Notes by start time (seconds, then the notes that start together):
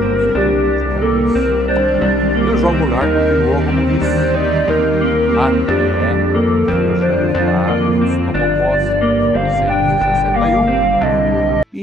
Already playing: G1 D3 G3 A#3 G4 A#4
0.02 C4
0.35 C2 D#3 C4 D4 G4
1.01 A#3 A4
1.35 C2 C4 A#4
1.68 D4 C5
2.01 C2 D4
2.35 A#3
2.68 C4
3.01 D#2 A#3 D#4 A#4
3.68 C4
4.01 D#2 D4 C5
4.34 D#4 D5
4.68 D#2 D#4 A#4
5.01 A#3
5.34 C4
5.68 F2 D3 F3 D4 F4 G4
6.34 A#3 A4
6.68 F2 C4 A#4
7.01 D4 C5
7.34 F2 D4
7.68 A#3
8.01 C4
8.34 G1 A#2 D3 G3 D4 G4 D5
9.01 A#3
9.34 G1 C4 F5
9.67 D4 G5
10.01 G1 D4
10.34 A#3 F5
10.67 C4
11.01 C2 C3 D3 G4 D#5